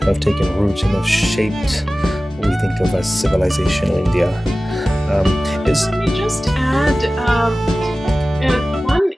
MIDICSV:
0, 0, Header, 1, 7, 480
1, 0, Start_track
1, 0, Key_signature, 2, "major"
1, 0, Tempo, 403226
1, 21, Time_signature, 4, 2, 24, 8
1, 10714, End_track
2, 0, Start_track
2, 0, Title_t, "Pedal steel guitar"
2, 0, Program_c, 0, 26
2, 21, Note_on_c, 0, 76, 96
2, 103, Note_off_c, 0, 76, 0
2, 316, Note_on_c, 0, 74, 71
2, 1235, Note_off_c, 0, 74, 0
2, 2233, Note_on_c, 0, 74, 83
2, 2687, Note_off_c, 0, 74, 0
2, 2894, Note_on_c, 0, 78, 100
2, 3561, Note_off_c, 0, 78, 0
2, 3561, Note_on_c, 0, 76, 100
2, 3813, Note_off_c, 0, 76, 0
2, 3882, Note_on_c, 0, 76, 90
2, 3962, Note_off_c, 0, 76, 0
2, 4172, Note_on_c, 0, 74, 75
2, 5084, Note_off_c, 0, 74, 0
2, 6253, Note_on_c, 0, 74, 101
2, 6724, Note_off_c, 0, 74, 0
2, 6729, Note_on_c, 0, 76, 106
2, 7020, Note_off_c, 0, 76, 0
2, 7053, Note_on_c, 0, 76, 95
2, 7221, Note_off_c, 0, 76, 0
2, 7226, Note_on_c, 0, 74, 95
2, 7710, Note_on_c, 0, 71, 96
2, 7720, Note_off_c, 0, 74, 0
2, 7792, Note_off_c, 0, 71, 0
2, 8008, Note_on_c, 0, 69, 80
2, 9399, Note_off_c, 0, 69, 0
2, 10115, Note_on_c, 0, 74, 93
2, 10399, Note_on_c, 0, 76, 88
2, 10421, Note_off_c, 0, 74, 0
2, 10458, Note_off_c, 0, 76, 0
2, 10582, Note_on_c, 0, 78, 106
2, 10714, Note_off_c, 0, 78, 0
2, 10714, End_track
3, 0, Start_track
3, 0, Title_t, "Grand piano"
3, 0, Program_c, 1, 0
3, 5771, Note_on_c, 1, 66, 68
3, 5793, Note_on_c, 1, 69, 66
3, 5820, Note_on_c, 1, 74, 85
3, 9558, Note_off_c, 1, 66, 0
3, 9576, Note_on_c, 1, 66, 77
3, 9579, Note_off_c, 1, 69, 0
3, 9592, Note_off_c, 1, 74, 0
3, 9607, Note_on_c, 1, 69, 64
3, 9628, Note_on_c, 1, 74, 77
3, 10714, Note_off_c, 1, 66, 0
3, 10714, Note_off_c, 1, 69, 0
3, 10714, Note_off_c, 1, 74, 0
3, 10714, End_track
4, 0, Start_track
4, 0, Title_t, "Fiddle"
4, 0, Program_c, 2, 110
4, 977, Note_on_c, 2, 69, 76
4, 1291, Note_off_c, 2, 69, 0
4, 1301, Note_on_c, 2, 65, 77
4, 1769, Note_off_c, 2, 65, 0
4, 1785, Note_on_c, 2, 62, 96
4, 2088, Note_off_c, 2, 62, 0
4, 4821, Note_on_c, 2, 69, 75
4, 4998, Note_on_c, 2, 66, 75
4, 5016, Note_off_c, 2, 69, 0
4, 5299, Note_off_c, 2, 66, 0
4, 5306, Note_on_c, 2, 66, 77
4, 5601, Note_off_c, 2, 66, 0
4, 8649, Note_on_c, 2, 69, 97
4, 9302, Note_on_c, 2, 65, 85
4, 9320, Note_off_c, 2, 69, 0
4, 9454, Note_on_c, 2, 62, 99
4, 9472, Note_off_c, 2, 65, 0
4, 9924, Note_off_c, 2, 62, 0
4, 10714, End_track
5, 0, Start_track
5, 0, Title_t, "Steel-string acoustic guitar"
5, 0, Program_c, 3, 25
5, 23, Note_on_c, 3, 50, 83
5, 492, Note_off_c, 3, 50, 0
5, 506, Note_on_c, 3, 50, 54
5, 519, Note_on_c, 3, 57, 60
5, 524, Note_on_c, 3, 62, 63
5, 533, Note_on_c, 3, 66, 61
5, 793, Note_off_c, 3, 66, 0
5, 796, Note_off_c, 3, 50, 0
5, 803, Note_off_c, 3, 57, 0
5, 806, Note_off_c, 3, 62, 0
5, 807, Note_on_c, 3, 66, 51
5, 828, Note_on_c, 3, 62, 42
5, 976, Note_off_c, 3, 66, 0
5, 987, Note_off_c, 3, 62, 0
5, 989, Note_on_c, 3, 45, 73
5, 1456, Note_on_c, 3, 50, 49
5, 1470, Note_on_c, 3, 57, 49
5, 1477, Note_on_c, 3, 66, 50
5, 1481, Note_on_c, 3, 62, 56
5, 1912, Note_off_c, 3, 45, 0
5, 1923, Note_off_c, 3, 50, 0
5, 1930, Note_off_c, 3, 57, 0
5, 1934, Note_off_c, 3, 66, 0
5, 1935, Note_off_c, 3, 62, 0
5, 1954, Note_on_c, 3, 50, 86
5, 2411, Note_off_c, 3, 50, 0
5, 2425, Note_on_c, 3, 50, 53
5, 2435, Note_on_c, 3, 57, 60
5, 2442, Note_on_c, 3, 62, 58
5, 2446, Note_on_c, 3, 66, 61
5, 2888, Note_off_c, 3, 50, 0
5, 2893, Note_off_c, 3, 57, 0
5, 2896, Note_off_c, 3, 62, 0
5, 2899, Note_off_c, 3, 66, 0
5, 2906, Note_on_c, 3, 45, 70
5, 3370, Note_on_c, 3, 50, 47
5, 3384, Note_on_c, 3, 57, 55
5, 3389, Note_on_c, 3, 62, 58
5, 3399, Note_on_c, 3, 66, 52
5, 3832, Note_off_c, 3, 45, 0
5, 3841, Note_off_c, 3, 50, 0
5, 3848, Note_off_c, 3, 57, 0
5, 3851, Note_off_c, 3, 62, 0
5, 3855, Note_off_c, 3, 66, 0
5, 3866, Note_on_c, 3, 50, 82
5, 4331, Note_off_c, 3, 50, 0
5, 4345, Note_on_c, 3, 50, 58
5, 4357, Note_on_c, 3, 57, 55
5, 4363, Note_on_c, 3, 62, 56
5, 4367, Note_on_c, 3, 66, 65
5, 4631, Note_off_c, 3, 66, 0
5, 4638, Note_off_c, 3, 50, 0
5, 4644, Note_off_c, 3, 57, 0
5, 4645, Note_on_c, 3, 66, 47
5, 4647, Note_off_c, 3, 62, 0
5, 4665, Note_on_c, 3, 62, 37
5, 4818, Note_off_c, 3, 66, 0
5, 4823, Note_on_c, 3, 45, 64
5, 4827, Note_off_c, 3, 62, 0
5, 5311, Note_on_c, 3, 50, 50
5, 5319, Note_on_c, 3, 57, 58
5, 5322, Note_on_c, 3, 62, 56
5, 5330, Note_on_c, 3, 66, 54
5, 5588, Note_off_c, 3, 66, 0
5, 5601, Note_off_c, 3, 50, 0
5, 5602, Note_on_c, 3, 66, 53
5, 5605, Note_off_c, 3, 57, 0
5, 5606, Note_off_c, 3, 62, 0
5, 5627, Note_on_c, 3, 62, 46
5, 5750, Note_off_c, 3, 45, 0
5, 5776, Note_off_c, 3, 66, 0
5, 5788, Note_off_c, 3, 62, 0
5, 5791, Note_on_c, 3, 50, 84
5, 6242, Note_off_c, 3, 50, 0
5, 6256, Note_on_c, 3, 50, 77
5, 6273, Note_on_c, 3, 57, 87
5, 6275, Note_on_c, 3, 62, 81
5, 6285, Note_on_c, 3, 66, 93
5, 6724, Note_off_c, 3, 50, 0
5, 6732, Note_off_c, 3, 57, 0
5, 6733, Note_off_c, 3, 62, 0
5, 6738, Note_off_c, 3, 66, 0
5, 6754, Note_on_c, 3, 45, 77
5, 7223, Note_on_c, 3, 50, 84
5, 7239, Note_on_c, 3, 57, 77
5, 7239, Note_on_c, 3, 62, 73
5, 7248, Note_on_c, 3, 66, 88
5, 7675, Note_off_c, 3, 45, 0
5, 7687, Note_off_c, 3, 50, 0
5, 7695, Note_off_c, 3, 57, 0
5, 7695, Note_off_c, 3, 62, 0
5, 7699, Note_off_c, 3, 66, 0
5, 7716, Note_on_c, 3, 50, 92
5, 8162, Note_off_c, 3, 50, 0
5, 8176, Note_on_c, 3, 50, 91
5, 8189, Note_on_c, 3, 57, 76
5, 8194, Note_on_c, 3, 62, 93
5, 8195, Note_on_c, 3, 66, 97
5, 8643, Note_off_c, 3, 50, 0
5, 8649, Note_off_c, 3, 57, 0
5, 8652, Note_off_c, 3, 62, 0
5, 8652, Note_off_c, 3, 66, 0
5, 8674, Note_on_c, 3, 45, 70
5, 9139, Note_on_c, 3, 50, 79
5, 9143, Note_on_c, 3, 57, 73
5, 9155, Note_on_c, 3, 62, 75
5, 9160, Note_on_c, 3, 66, 88
5, 9593, Note_off_c, 3, 45, 0
5, 9603, Note_off_c, 3, 50, 0
5, 9605, Note_off_c, 3, 57, 0
5, 9612, Note_off_c, 3, 62, 0
5, 9614, Note_off_c, 3, 66, 0
5, 9628, Note_on_c, 3, 50, 98
5, 10095, Note_off_c, 3, 50, 0
5, 10110, Note_on_c, 3, 50, 83
5, 10121, Note_on_c, 3, 57, 82
5, 10134, Note_on_c, 3, 62, 102
5, 10140, Note_on_c, 3, 66, 98
5, 10383, Note_off_c, 3, 66, 0
5, 10397, Note_off_c, 3, 50, 0
5, 10397, Note_on_c, 3, 66, 56
5, 10403, Note_off_c, 3, 57, 0
5, 10410, Note_off_c, 3, 62, 0
5, 10422, Note_on_c, 3, 62, 45
5, 10570, Note_off_c, 3, 66, 0
5, 10583, Note_off_c, 3, 62, 0
5, 10585, Note_on_c, 3, 45, 83
5, 10714, Note_off_c, 3, 45, 0
5, 10714, End_track
6, 0, Start_track
6, 0, Title_t, "Fingered electric bass"
6, 0, Program_c, 4, 33
6, 22, Note_on_c, 4, 38, 87
6, 876, Note_off_c, 4, 38, 0
6, 986, Note_on_c, 4, 33, 69
6, 1839, Note_off_c, 4, 33, 0
6, 1940, Note_on_c, 4, 38, 86
6, 2796, Note_off_c, 4, 38, 0
6, 2905, Note_on_c, 4, 33, 73
6, 3759, Note_off_c, 4, 33, 0
6, 3867, Note_on_c, 4, 38, 88
6, 4721, Note_off_c, 4, 38, 0
6, 4832, Note_on_c, 4, 33, 75
6, 5683, Note_off_c, 4, 33, 0
6, 5782, Note_on_c, 4, 38, 83
6, 6637, Note_off_c, 4, 38, 0
6, 6739, Note_on_c, 4, 33, 70
6, 7595, Note_off_c, 4, 33, 0
6, 7701, Note_on_c, 4, 38, 85
6, 8555, Note_off_c, 4, 38, 0
6, 8658, Note_on_c, 4, 33, 73
6, 9513, Note_off_c, 4, 33, 0
6, 9613, Note_on_c, 4, 38, 94
6, 10469, Note_off_c, 4, 38, 0
6, 10580, Note_on_c, 4, 33, 73
6, 10714, Note_off_c, 4, 33, 0
6, 10714, End_track
7, 0, Start_track
7, 0, Title_t, "Drums"
7, 24, Note_on_c, 9, 36, 89
7, 24, Note_on_c, 9, 38, 29
7, 143, Note_off_c, 9, 36, 0
7, 143, Note_off_c, 9, 38, 0
7, 327, Note_on_c, 9, 38, 35
7, 446, Note_off_c, 9, 38, 0
7, 504, Note_on_c, 9, 36, 87
7, 504, Note_on_c, 9, 38, 102
7, 504, Note_on_c, 9, 44, 77
7, 623, Note_off_c, 9, 36, 0
7, 623, Note_off_c, 9, 38, 0
7, 623, Note_off_c, 9, 44, 0
7, 806, Note_on_c, 9, 38, 32
7, 925, Note_off_c, 9, 38, 0
7, 977, Note_on_c, 9, 38, 30
7, 983, Note_on_c, 9, 36, 91
7, 1096, Note_off_c, 9, 38, 0
7, 1102, Note_off_c, 9, 36, 0
7, 1281, Note_on_c, 9, 38, 31
7, 1376, Note_off_c, 9, 38, 0
7, 1376, Note_on_c, 9, 38, 31
7, 1463, Note_off_c, 9, 38, 0
7, 1463, Note_on_c, 9, 38, 100
7, 1463, Note_on_c, 9, 44, 83
7, 1464, Note_on_c, 9, 36, 75
7, 1582, Note_off_c, 9, 38, 0
7, 1582, Note_off_c, 9, 44, 0
7, 1583, Note_off_c, 9, 36, 0
7, 1768, Note_on_c, 9, 38, 31
7, 1887, Note_off_c, 9, 38, 0
7, 1940, Note_on_c, 9, 38, 32
7, 1944, Note_on_c, 9, 36, 97
7, 2059, Note_off_c, 9, 38, 0
7, 2063, Note_off_c, 9, 36, 0
7, 2246, Note_on_c, 9, 38, 34
7, 2343, Note_off_c, 9, 38, 0
7, 2343, Note_on_c, 9, 38, 31
7, 2425, Note_off_c, 9, 38, 0
7, 2425, Note_on_c, 9, 38, 111
7, 2425, Note_on_c, 9, 44, 83
7, 2426, Note_on_c, 9, 36, 85
7, 2544, Note_off_c, 9, 38, 0
7, 2544, Note_off_c, 9, 44, 0
7, 2545, Note_off_c, 9, 36, 0
7, 2724, Note_on_c, 9, 38, 31
7, 2843, Note_off_c, 9, 38, 0
7, 2899, Note_on_c, 9, 38, 29
7, 2906, Note_on_c, 9, 36, 96
7, 3018, Note_off_c, 9, 38, 0
7, 3026, Note_off_c, 9, 36, 0
7, 3211, Note_on_c, 9, 38, 30
7, 3330, Note_off_c, 9, 38, 0
7, 3388, Note_on_c, 9, 38, 100
7, 3388, Note_on_c, 9, 44, 81
7, 3390, Note_on_c, 9, 36, 78
7, 3507, Note_off_c, 9, 38, 0
7, 3507, Note_off_c, 9, 44, 0
7, 3509, Note_off_c, 9, 36, 0
7, 3702, Note_on_c, 9, 38, 30
7, 3792, Note_off_c, 9, 38, 0
7, 3792, Note_on_c, 9, 38, 30
7, 3870, Note_off_c, 9, 38, 0
7, 3870, Note_on_c, 9, 38, 32
7, 3871, Note_on_c, 9, 36, 92
7, 3989, Note_off_c, 9, 38, 0
7, 3990, Note_off_c, 9, 36, 0
7, 4181, Note_on_c, 9, 38, 34
7, 4300, Note_off_c, 9, 38, 0
7, 4353, Note_on_c, 9, 36, 81
7, 4361, Note_on_c, 9, 38, 98
7, 4361, Note_on_c, 9, 44, 84
7, 4472, Note_off_c, 9, 36, 0
7, 4480, Note_off_c, 9, 38, 0
7, 4480, Note_off_c, 9, 44, 0
7, 4664, Note_on_c, 9, 38, 30
7, 4784, Note_off_c, 9, 38, 0
7, 4832, Note_on_c, 9, 36, 99
7, 4833, Note_on_c, 9, 38, 30
7, 4951, Note_off_c, 9, 36, 0
7, 4952, Note_off_c, 9, 38, 0
7, 5140, Note_on_c, 9, 38, 32
7, 5259, Note_off_c, 9, 38, 0
7, 5307, Note_on_c, 9, 38, 95
7, 5307, Note_on_c, 9, 44, 76
7, 5310, Note_on_c, 9, 36, 73
7, 5426, Note_off_c, 9, 38, 0
7, 5426, Note_off_c, 9, 44, 0
7, 5429, Note_off_c, 9, 36, 0
7, 5615, Note_on_c, 9, 38, 29
7, 5734, Note_off_c, 9, 38, 0
7, 5784, Note_on_c, 9, 38, 29
7, 5784, Note_on_c, 9, 49, 94
7, 5787, Note_on_c, 9, 36, 107
7, 5903, Note_off_c, 9, 38, 0
7, 5903, Note_off_c, 9, 49, 0
7, 5906, Note_off_c, 9, 36, 0
7, 6094, Note_on_c, 9, 38, 36
7, 6172, Note_off_c, 9, 38, 0
7, 6172, Note_on_c, 9, 38, 30
7, 6263, Note_off_c, 9, 38, 0
7, 6263, Note_on_c, 9, 38, 114
7, 6263, Note_on_c, 9, 44, 97
7, 6265, Note_on_c, 9, 36, 85
7, 6382, Note_off_c, 9, 38, 0
7, 6382, Note_off_c, 9, 44, 0
7, 6384, Note_off_c, 9, 36, 0
7, 6570, Note_on_c, 9, 38, 36
7, 6689, Note_off_c, 9, 38, 0
7, 6740, Note_on_c, 9, 38, 33
7, 6745, Note_on_c, 9, 36, 105
7, 6859, Note_off_c, 9, 38, 0
7, 6864, Note_off_c, 9, 36, 0
7, 7048, Note_on_c, 9, 38, 32
7, 7167, Note_off_c, 9, 38, 0
7, 7224, Note_on_c, 9, 38, 110
7, 7224, Note_on_c, 9, 44, 83
7, 7225, Note_on_c, 9, 36, 83
7, 7343, Note_off_c, 9, 38, 0
7, 7343, Note_off_c, 9, 44, 0
7, 7344, Note_off_c, 9, 36, 0
7, 7528, Note_on_c, 9, 38, 29
7, 7647, Note_off_c, 9, 38, 0
7, 7694, Note_on_c, 9, 38, 34
7, 7702, Note_on_c, 9, 36, 101
7, 7813, Note_off_c, 9, 38, 0
7, 7821, Note_off_c, 9, 36, 0
7, 8008, Note_on_c, 9, 38, 36
7, 8095, Note_off_c, 9, 38, 0
7, 8095, Note_on_c, 9, 38, 33
7, 8178, Note_off_c, 9, 38, 0
7, 8178, Note_on_c, 9, 38, 124
7, 8178, Note_on_c, 9, 44, 90
7, 8182, Note_on_c, 9, 36, 90
7, 8297, Note_off_c, 9, 38, 0
7, 8297, Note_off_c, 9, 44, 0
7, 8301, Note_off_c, 9, 36, 0
7, 8488, Note_on_c, 9, 38, 35
7, 8607, Note_off_c, 9, 38, 0
7, 8658, Note_on_c, 9, 38, 30
7, 8661, Note_on_c, 9, 36, 110
7, 8777, Note_off_c, 9, 38, 0
7, 8780, Note_off_c, 9, 36, 0
7, 8962, Note_on_c, 9, 38, 32
7, 9050, Note_off_c, 9, 38, 0
7, 9050, Note_on_c, 9, 38, 32
7, 9137, Note_off_c, 9, 38, 0
7, 9137, Note_on_c, 9, 38, 113
7, 9137, Note_on_c, 9, 44, 87
7, 9140, Note_on_c, 9, 36, 87
7, 9256, Note_off_c, 9, 38, 0
7, 9256, Note_off_c, 9, 44, 0
7, 9259, Note_off_c, 9, 36, 0
7, 9444, Note_on_c, 9, 38, 31
7, 9563, Note_off_c, 9, 38, 0
7, 9610, Note_on_c, 9, 38, 31
7, 9617, Note_on_c, 9, 36, 103
7, 9729, Note_off_c, 9, 38, 0
7, 9736, Note_off_c, 9, 36, 0
7, 9919, Note_on_c, 9, 38, 37
7, 10038, Note_off_c, 9, 38, 0
7, 10100, Note_on_c, 9, 36, 90
7, 10102, Note_on_c, 9, 38, 117
7, 10102, Note_on_c, 9, 44, 98
7, 10219, Note_off_c, 9, 36, 0
7, 10221, Note_off_c, 9, 38, 0
7, 10221, Note_off_c, 9, 44, 0
7, 10406, Note_on_c, 9, 38, 37
7, 10525, Note_off_c, 9, 38, 0
7, 10574, Note_on_c, 9, 38, 34
7, 10580, Note_on_c, 9, 36, 108
7, 10693, Note_off_c, 9, 38, 0
7, 10699, Note_off_c, 9, 36, 0
7, 10714, End_track
0, 0, End_of_file